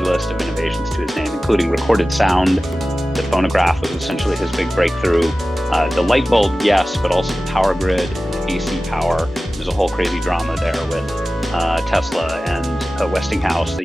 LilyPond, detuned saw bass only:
\new Staff \with { instrumentName = "Detuned saw bass" } { \clef bass \time 4/4 \key b \dorian \tempo 4 = 174 a,,2~ a,,8 r4. | cis,2~ cis,8 e,4. | cis,2~ cis,8 e,8 r4 | b,,2~ b,,8 d,4. |
b,,2~ b,,8 r4. | e,,2~ e,,8 a,,4. | e,,2~ e,,8 r8. d,,8. | a,,2~ a,,8 cis,4. |
a,,2~ a,,8 r4. | cis,2~ cis,8 e,4. | }